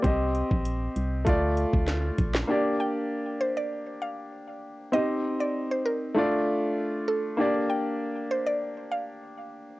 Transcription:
<<
  \new Staff \with { instrumentName = "Synth pluck" } { \time 4/4 \key g \minor \tempo 4 = 98 r1 | r8 g''16 r8. c''16 d''16 r8 f''16 r4 r16 | ees''16 r8 d''16 r16 c''16 bes'16 r4. r16 a'16 r16 | r8 g''16 r8. c''16 d''16 r8 f''16 r4 r16 | }
  \new Staff \with { instrumentName = "Grand piano" } { \time 4/4 \key g \minor <c' g' ees''>2 <a f' d''>2 | <bes d' g' d''>1 | <c' ees' g' ees''>2 <a d' f' d''>2 | <bes d' g' d''>1 | }
  \new Staff \with { instrumentName = "FM bass" } { \clef bass \time 4/4 \key g \minor c,8. bes,,8. c,8 d,8. d,8. bes,,8 | r1 | r1 | r1 | }
  \new DrumStaff \with { instrumentName = "Drums" } \drummode { \time 4/4 <hh bd>8 hh16 bd16 hh8 hh8 <hh bd>8 hh16 bd16 <hh sn>8 <hh bd>16 sn16 | r4 r4 r4 r4 | r4 r4 r4 r4 | r4 r4 r4 r4 | }
>>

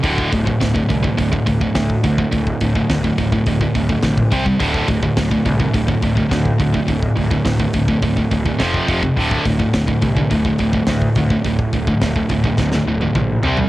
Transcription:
<<
  \new Staff \with { instrumentName = "Distorted electric guitar" } { \clef bass \time 4/4 \key d \minor \tempo 4 = 105 <d, a, d>8 <d, a,>16 <d, a,>16 <d, a,>16 <d, a,>16 <d, a,>16 <d, a,>16 <d, a,>16 <d, a,>16 <d, a,>16 <d, a,>16 <d, a,>8 <d, a,>16 <d, a,>16 | <d, a,>8 <d, a,>16 <d, a,>16 <d, a,>16 <d, a,>16 <d, a,>16 <d, a,>16 <d, a,>16 <d, a,>16 <d, a,>16 <d, a,>16 <d, a,>8 <c g c'>16 <c g>16 | <d, a, d>8 <d, a,>16 <d, a,>16 <d, a,>16 <d, a,>16 <d, a,>16 <d, a,>16 <d, a,>16 <d, a,>16 <d, a,>16 <d, a,>16 <d, a,>8 <d, a,>16 <d, a,>16 | <d, a,>8 <d, a,>16 <d, a,>16 <d, a,>16 <d, a,>16 <d, a,>16 <d, a,>16 <d, a,>16 <d, a,>16 <d, a,>16 <d, a,>16 <f, c f>8 <f, c f>16 <f, c>16 |
<d, a, d>8 <d, a,>16 <d, a,>16 <d, a,>16 <d, a,>16 <d, a,>16 <d, a,>16 <d, a,>16 <d, a,>16 <d, a,>16 <d, a,>16 <d, a,>8 <d, a,>16 <d, a,>16 | <d, a,>8 <d, a,>16 <d, a,>16 <d, a,>16 <d, a,>16 <d, a,>16 <d, a,>16 <d, a,>16 <d, a,>16 <d, a,>16 <d, a,>16 <d, a,>8 <c g c'>16 <c g>16 | }
  \new Staff \with { instrumentName = "Distorted electric guitar" } { \clef bass \time 4/4 \key d \minor <d, a, d>8 <d, a,>16 <d, a,>16 <d, a,>16 <d, a,>16 <d, a,>16 <d, a,>16 <d, a,>16 <d, a,>16 <d, a,>16 <d, a,>16 <d, a,>8 <d, a,>16 <d, a,>16 | <d, a,>8 <d, a,>16 <d, a,>16 <d, a,>16 <d, a,>16 <d, a,>16 <d, a,>16 <d, a,>16 <d, a,>16 <d, a,>16 <d, a,>16 <d, a,>8 <c g c'>16 <c g>16 | <d, a, d>8 <d, a,>16 <d, a,>16 <d, a,>16 <d, a,>16 <d, a,>16 <d, a,>16 <d, a,>16 <d, a,>16 <d, a,>16 <d, a,>16 <d, a,>8 <d, a,>16 <d, a,>16 | <d, a,>8 <d, a,>16 <d, a,>16 <d, a,>16 <d, a,>16 <d, a,>16 <d, a,>16 <d, a,>16 <d, a,>16 <d, a,>16 <d, a,>16 <f, c f>8 <f, c f>16 <f, c>16 |
<d, a, d>8 <d, a,>16 <d, a,>16 <d, a,>16 <d, a,>16 <d, a,>16 <d, a,>16 <d, a,>16 <d, a,>16 <d, a,>16 <d, a,>16 <d, a,>8 <d, a,>16 <d, a,>16 | <d, a,>8 <d, a,>16 <d, a,>16 <d, a,>16 <d, a,>16 <d, a,>16 <d, a,>16 <d, a,>16 <d, a,>16 <d, a,>16 <d, a,>16 <d, a,>8 <c g c'>16 <c g>16 | }
  \new Staff \with { instrumentName = "Picked electric bass" } { \clef bass \time 4/4 \key d \minor d,,8 d,,8 d,,8 c,8 d,,8 d,,8 d,8 d,8 | d,,8 d,,8 d,,8 d,,8 d,,8 d,,8 bes,,8 c,8 | d,,8 d,,8 d,,8 c,8 d,,8 d,,8 d,8 d,8 | d,,8 d,,8 d,,8 d,,8 d,,8 d,,8 f,,8 f,,8 |
d,,8 d,,8 d,,8 c,8 d,,8 d,,8 d,8 d,8 | d,,8 d,,8 d,,8 d,,8 d,,8 d,,8 bes,,8 c,8 | }
  \new DrumStaff \with { instrumentName = "Drums" } \drummode { \time 4/4 <hho bd>16 bd16 <hho bd>16 bd16 <hho bd sn>16 bd16 <hho bd>16 bd16 <hho bd>16 bd16 <hho bd>16 bd16 <hho bd sn>16 bd16 <hho bd>16 bd16 | <hho bd>16 bd16 <hho bd>16 bd16 <hho bd sn>16 bd16 <hho bd>16 bd16 <hho bd>16 bd16 <hho bd>16 bd16 <hho bd sn>16 bd16 <hho bd>16 bd16 | <hho bd>16 bd16 <hho bd>16 bd16 <hho bd sn>16 bd16 <hho bd>16 bd16 <hho bd>16 bd16 <hho bd>16 bd16 <hho bd sn>16 bd16 <hho bd>16 bd16 | <hho bd>16 bd16 <hho bd>16 bd16 <hho bd sn>16 bd16 <hho bd>16 bd16 <hho bd>16 bd16 <hho bd>16 bd16 <hho bd sn>16 bd16 <hho bd>16 bd16 |
<hho bd>16 bd16 <hho bd>16 bd16 <hho bd sn>16 bd16 <hho bd>16 bd16 <hho bd>16 bd16 <hho bd>16 bd16 <hho bd sn>16 bd16 <hho bd>16 bd16 | <hho bd>16 bd16 <hho bd>16 bd16 <hho bd sn>16 bd16 <hho bd>16 bd16 <bd sn>16 sn8 tommh16 <bd toml>8 tomfh16 tomfh16 | }
>>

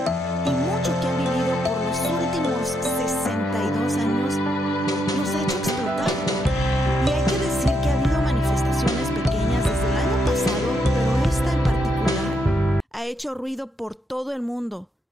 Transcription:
<<
  \new Staff \with { instrumentName = "Kalimba" } { \time 4/4 \key c \major \tempo 4 = 75 e''8 d''8 c''8 c''8 e''8 d''8 c''8 d''8~ | d''4. r2 r8 | c''8. d''8. e''2 e''8 | d''8. b'8. c''2 r8 | }
  \new Staff \with { instrumentName = "Grand piano" } { \time 4/4 \key c \major r1 | r2. g''16 e''16 d''8 | r1 | r1 | }
  \new Staff \with { instrumentName = "Grand piano" } { \time 4/4 \key c \major f,8 c8 f8 c'4 f8 a8 c'8 | g,8 d8 g8 d'4 g8 b8 d'8 | c'8 g8 e'8 g'8 e'8 g'8 e'8 g8 | c8 g8 e'8 g'8 e'8 g'8 e'8 g8 | }
  \new Staff \with { instrumentName = "String section" } { \time 4/4 \key c \major <f c' a'>1 | <g d' b'>1 | <d c' e'>1~ | <d c' e'>1 | }
  \new Staff \with { instrumentName = "Fingered electric bass" } { \clef bass \time 4/4 \key c \major r1 | r1 | c,4. c,8 c,4. b,,8 | c,4. c,8 c,4. g,,8 | }
  \new DrumStaff \with { instrumentName = "Drums" } \drummode { \time 4/4 r4 r4 r4 r4 | r4 r4 sn16 sn8 sn16 sn8 sn16 sn16 | <cymc bd tomfh>8. tomfh16 sn8 tomfh16 tomfh16 <bd tomfh>4 sn8 <bd tomfh>16 tomfh16 | <bd tomfh>8. tomfh16 sn8 tomfh16 tomfh16 <bd tomfh>8 bd8 sn8 tomfh8 | }
>>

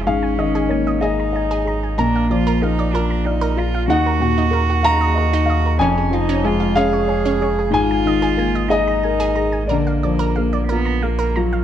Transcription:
<<
  \new Staff \with { instrumentName = "Synth pluck" } { \time 6/8 \key aes \dorian \tempo 4. = 62 aes'16 aes''16 ees''16 aes'16 aes''16 ees''16 aes'16 bes''16 aes''16 aes'16 bes''16 aes''16 | bes'16 f''16 d''16 bes'16 f''16 d''16 bes'16 bes''16 f''16 bes'16 bes''16 f''16 | ees'16 bes'16 ges'16 ees'16 bes'16 ges'16 ees'16 ees''16 bes'16 ees'16 ees''16 bes'16 | des'16 aes'16 f'16 des'16 aes'16 f'16 des'16 des''16 aes'16 des'16 des''16 aes'16 |
aes'16 aes''16 ees''16 aes'16 aes''16 ees''16 aes'16 bes''16 aes''16 aes'16 bes''16 aes''16 | bes'16 f''16 d''16 bes'16 f''16 d''16 bes'16 bes''16 f''16 bes'16 bes''16 f''16 | }
  \new Staff \with { instrumentName = "Upright piano" } { \time 6/8 \key aes \dorian << { f''8 ees''8 des''8 ees''4. | bes''2~ bes''8 r8 | ges''4. bes''4. | aes''4. f''4. |
aes''4. ees''4. | d''2~ d''8 r8 | } \\ { aes,8 ees8 bes8 aes'8 ees''8 aes'8 | bes,8 f8 bes8 f'8 d''8 f'8 | ees,8 bes,8 bes8 f''8 ees''8 f''8 | f,8 f8 aes8 aes'8 des''8 aes'8 |
aes,8 ees8 bes8 aes'8 bes'8 aes'8 | d8 f8 bes8 f'8 bes'8 f'8 | } >> }
  \new Staff \with { instrumentName = "Cello" } { \time 6/8 \key aes \dorian des'4. ees'4. | d'8 f'8 ees'8 d'8 ees'8 f'8 | ges'2. | des'8 ees'8 f'8 aes'4. |
f'4. ees'4. | bes4. ces'8 bes8 ges8 | }
  \new Staff \with { instrumentName = "Sub bass" } { \clef bass \time 6/8 \key aes \dorian aes,,2. | bes,,2. | ees,2. | f,,2. |
aes,,2. | bes,,2. | }
>>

